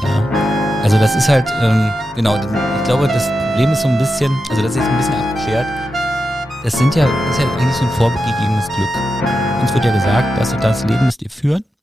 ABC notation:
X:1
M:4/4
L:1/16
Q:1/4=108
K:Cphr
V:1 name="Bandoneon"
b2 a4 g4 f4 b2 | g2 f4 =e8 c'2 | b2 a4 g4 f4 e'2 | d'2 c'4 b4 a4 b2- |
b2 a4 g4- g f =e2 f2 |]
V:2 name="Grand piano" clef=bass
[D,,D,A,CF]2 [A,,,A,,D,A,CF]12- [A,,,A,,D,A,CF]2 | [C,,C,=E,G,CG]2 [G,,,G,,E,G,CG]12- [G,,,G,,E,G,CG]2 | [F,,E,F,A,CF]2 [C,,C,E,A,CF]12- [C,,C,E,A,CF]2 | [B,,,B,,D,A,B,F]2 [F,,,F,,D,A,B,F]12- [F,,,F,,D,A,B,F]2 |
[C,,C,G,B,F]2 [G,,,G,,C,G,B,F]6 [C,,C,G,B,=E]8 |]